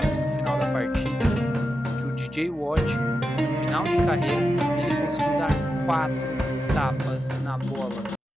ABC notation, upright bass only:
X:1
M:9/8
L:1/8
Q:3/8=66
K:none
V:1 name="Upright bass" clef=bass
C,3 C, C,4 z | C,4 C,4 z | C,3 C, C,4 z |]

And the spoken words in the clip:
ali no final da partida, que o DJ Watt, no final de carreira, ele conseguiu dar quatro tapas na bola.